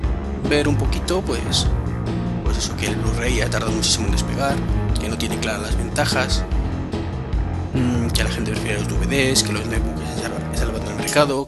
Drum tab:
CC |----------------|----------------|----------------|----------------|
HH |x-x-x-x-x-x-----|x-x-x-x-x-x-x-x-|x-x-x-x-x-x-x-x-|x-x-x-x-x-x-x-x-|
TB |----x-----------|----x-------x---|----x-------x---|----x-------x---|
SD |----o-------o---|----o-------o---|-o--o-------o-o-|----o-------o---|
T1 |----------------|----------------|----------------|----------------|
T2 |--------------o-|----------------|----------------|----------------|
FT |---------------o|----------------|----------------|----------------|
BD |o-------o-------|o-------o-----o-|o-------o-----o-|o-------o-----o-|

CC |----------------|x---------------|----------------|
HH |x-x-x-x-x-x-----|--x-x-x-x-x-x-x-|x-x-x-x-x-x-x-x-|
TB |----x-----------|----x-------x---|----x-------x---|
SD |-o--o-------o---|----o-------o---|----o-------o---|
T1 |-------------o--|----------------|----------------|
T2 |--------------o-|----------------|----------------|
FT |---------------o|----------------|----------------|
BD |o-------o-------|o-------o-------|o-------o-------|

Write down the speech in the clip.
ver un poquito, pues, pues eso, que el Blu-ray ha tardado muchísimo en despegar, que no tiene claras las ventajas, mm, que la gente prefiere los DVDs, que los netbooks están salvando el mercado,